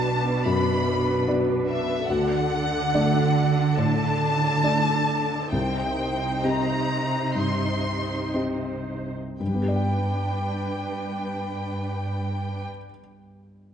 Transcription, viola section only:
0.00 2.05 D4 soft
0.00 2.05 B4 soft
2.10 5.50 D4 soft
2.10 5.50 A4 soft
5.54 9.16 D#4 soft
5.54 9.12 C5 soft
9.40 12.62 D4 soft
9.40 12.62 B4 soft

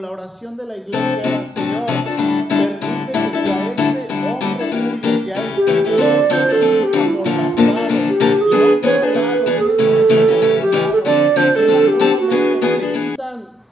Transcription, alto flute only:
5.57 5.85 G4 medium
5.88 6.03 A4 medium
6.01 6.34 D5 medium
6.33 6.54 C5 medium
6.52 6.85 A4 medium
6.83 7.08 G4 medium
7.06 7.17 E4 soft
7.16 7.77 F4 medium
8.09 8.43 G4 medium
8.41 8.72 G#4 medium
8.84 9.06 C#5 medium
9.04 9.58 B4 medium
9.59 9.68 G#4 medium
9.67 10.61 A4 medium
10.62 10.91 G4 medium
10.93 10.99 A4 medium
11.05 11.38 D5 medium
11.37 11.57 C5 medium
11.56 11.89 A4 medium
11.88 12.19 G4 medium
12.20 12.78 F#4 medium

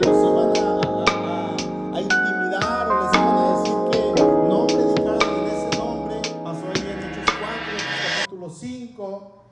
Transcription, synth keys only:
0.00 3.08 F#3 medium
0.00 3.09 A#3 medium
0.00 3.10 C4 medium
0.06 3.11 D#4 medium
0.06 3.12 G#4 medium
2.10 2.59 F#5 medium
2.62 2.89 D#5 medium
2.90 3.39 C5 medium
3.12 4.16 F#3 medium
3.12 4.17 A#3 medium
3.12 4.17 C4 medium
3.12 4.17 D#4 medium
3.12 4.18 G#4 medium
4.13 8.25 E3 medium
4.13 8.26 B3 medium
4.13 8.26 C#4 medium
4.19 8.26 D#4 medium
4.19 8.26 G#4 medium

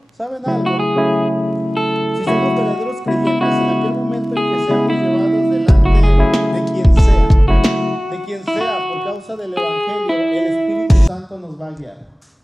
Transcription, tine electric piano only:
0.46 0.93 C#3 medium
0.46 0.93 F#3 medium
0.46 0.94 A3 medium
0.46 0.94 E4 medium
0.96 2.15 C#3 loud
0.96 2.16 F#3 medium
0.96 2.16 A3 medium
0.96 2.16 E4 loud
2.26 2.70 C#3 medium
2.26 2.71 F#3 medium
2.26 2.71 A3 medium
2.26 2.71 E4 loud
3.06 3.37 C#3 medium
3.06 3.37 G#3 medium
3.06 3.38 B3 medium
3.06 3.38 E4 loud
3.40 4.62 C#3 medium
3.40 4.62 G#3 medium
3.40 4.62 B3 medium
3.40 4.63 E4 loud
4.69 5.61 C#3 loud
4.69 5.61 G#3 medium
4.69 5.61 B3 medium
4.69 5.62 E4 loud
5.67 6.15 C#3 medium
5.67 6.15 F#3 medium
5.67 6.15 A3 medium
5.67 6.16 E4 medium
6.17 7.37 C#3 loud
6.17 7.37 F#3 medium
6.17 7.38 A3 medium
6.17 7.38 E4 loud
7.48 7.92 C#3 medium
7.48 7.92 F#3 medium
7.48 7.93 A3 medium
7.48 7.93 E4 loud
10.89 11.07 C#3 medium
10.89 11.07 F#3 medium
10.89 11.07 A3 medium
10.89 11.07 E4 loud

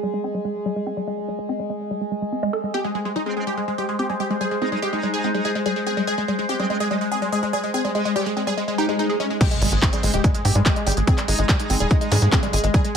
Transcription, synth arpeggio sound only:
0.03 0.10 G3 medium
0.14 0.24 G#3 medium
0.24 0.28 C4 medium
0.34 0.39 G3 medium
0.45 0.52 G#3 medium
0.66 0.73 G3 medium
0.76 0.86 G#3 medium
0.87 0.91 C4 medium
0.97 1.01 G3 medium
1.07 1.15 G#3 medium
1.28 1.35 G3 medium
1.39 1.49 G#3 medium
1.49 1.53 C4 medium
1.60 1.64 G3 medium
1.70 1.77 G#3 medium
1.91 1.98 G3 medium
2.01 2.10 G#3 medium
2.12 2.21 G#3 medium
2.22 2.29 G#3 medium
2.32 2.40 C4 medium
2.43 2.50 G#3 loud
2.53 2.60 A4 loud
2.64 2.74 G#3 medium
2.74 2.78 C4 medium
2.85 2.89 G3 medium
2.95 3.02 G#3 medium
3.05 3.15 G#3 medium
3.16 3.23 G3 medium
3.37 3.41 C4 medium
3.47 3.51 G3 medium
3.57 3.65 G#3 medium
3.68 3.78 G#3 medium
3.78 3.85 G3 medium
3.99 4.03 C4 medium
4.10 4.14 G3 medium
4.20 4.27 G#3 medium
4.30 4.40 G#3 medium
4.41 4.48 G3 medium
4.62 4.66 C4 medium
4.72 4.76 G3 medium
4.82 4.90 G#3 medium
4.93 5.03 G#3 medium
5.03 5.10 G3 medium
5.24 5.28 C4 medium
5.34 5.39 G3 medium
5.45 5.52 G#3 medium
5.55 5.65 G#3 medium
5.66 5.73 G3 medium
5.87 5.91 C4 medium
5.97 6.01 G3 medium
6.07 6.15 G#3 medium
6.18 6.28 G#3 medium
6.28 6.35 G3 medium
6.49 6.53 C4 medium
6.59 6.64 G3 medium
6.70 6.77 G#3 medium
6.80 6.90 G#3 medium
6.91 6.98 G3 medium
7.12 7.16 C4 medium
7.22 7.26 G3 medium
7.32 7.40 G#3 medium
7.43 7.53 G#3 medium
7.53 7.60 G3 medium
7.74 7.78 C4 medium
7.84 7.89 G3 medium
7.95 8.02 G#3 medium
8.05 8.15 G#3 medium
8.16 8.23 G3 medium
8.37 8.41 C4 medium
8.47 8.51 G3 medium
8.57 8.65 G#3 medium
8.68 8.78 G#3 medium
8.78 8.85 D#4 loud
8.89 8.99 G#3 loud
8.99 9.03 D#4 medium
9.09 9.14 G#4 medium
9.20 9.27 G#3 medium
9.41 9.48 G#3 medium
9.51 9.61 G#3 medium
9.62 9.69 G3 medium
9.82 9.87 C4 medium
9.93 9.97 G3 medium
10.03 10.10 G#3 medium
10.14 10.24 G#3 medium
10.24 10.31 G3 medium
10.45 10.49 C4 medium
10.55 10.60 G3 medium
10.66 10.73 G#3 medium
10.76 10.86 G#3 medium
10.87 10.94 G3 medium
11.07 11.12 C4 medium
11.18 11.22 G3 medium
11.28 11.35 G#3 medium
11.39 11.49 G#3 medium
11.49 11.56 G3 medium
11.70 11.74 C4 medium
11.80 11.85 G3 medium
11.91 11.98 G#3 medium
12.01 12.11 G#3 medium
12.12 12.19 G3 medium
12.32 12.37 C4 medium
12.43 12.47 G3 medium
12.53 12.60 G#3 medium
12.64 12.74 G#3 medium
12.74 12.81 G3 medium

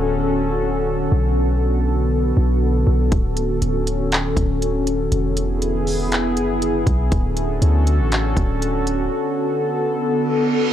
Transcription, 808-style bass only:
0.00 1.08 D1 loud
1.12 2.33 B1 loud
2.37 2.85 B1 loud
2.87 3.11 B1 loud
3.12 3.60 D1 loud
3.62 4.34 D1 loud
4.37 5.09 D1 loud
5.12 6.38 E1 loud
6.37 6.84 F#1 loud
6.87 7.11 B1 loud
7.12 7.60 D1 loud
7.62 8.01 D2 loud
7.99 8.35 A1 loud
8.37 9.09 D1 loud

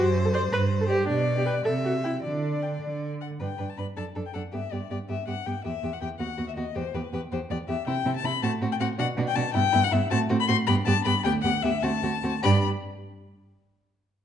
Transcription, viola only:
0.25 0.29 A4 medium
0.34 0.41 C5 loud
0.52 0.60 B4 loud
0.81 0.88 A4 medium
0.89 1.08 G4 loud
1.08 1.36 D4 medium
1.37 1.46 G4 medium
1.46 1.54 B4 medium
1.65 1.73 A4 medium
1.84 1.92 F#4 medium
2.04 2.12 E4 medium
2.24 2.81 D4 medium
3.41 3.48 D4 soft
3.59 3.67 D4 soft
3.78 3.86 D4 soft
3.97 4.04 D4 soft
4.16 4.23 D4 soft
4.35 4.42 D4 soft
4.53 4.61 B3 soft
4.72 4.80 B3 soft
4.91 4.98 B3 soft
5.09 5.16 B3 soft
5.27 5.35 B3 soft
5.46 5.54 B3 soft
5.64 5.72 B3 soft
5.83 5.90 B3 soft
6.01 6.09 B3 soft
6.19 6.27 B3 medium
6.38 6.46 B3 soft
6.57 6.64 B3 soft
6.75 6.83 B3 medium
6.94 7.02 B3 soft
7.13 7.21 B3 medium
7.32 7.39 B3 medium
7.50 7.58 B3 medium
7.69 7.76 B3 medium
7.87 7.94 C4 medium
8.05 8.13 C4 medium
8.23 8.31 C4 medium
8.42 8.50 C4 medium
8.61 8.69 C4 medium
8.80 8.87 C4 medium
8.98 9.06 D4 medium
9.17 9.25 D4 medium
9.36 9.43 D4 medium
9.55 9.62 B3 medium
9.74 9.81 B3 medium
9.93 10.00 B3 medium
10.11 10.19 C4 medium
10.30 10.38 C4 medium
10.48 10.56 C4 medium
10.67 10.75 B3 medium
10.87 10.94 B3 medium
11.06 11.13 B3 medium
11.25 11.33 B3 medium
11.44 11.52 B3 medium
11.64 11.72 B3 medium
11.83 11.91 C4 medium
12.04 12.12 C4 medium
12.24 12.32 C4 medium
12.43 12.64 D4 medium

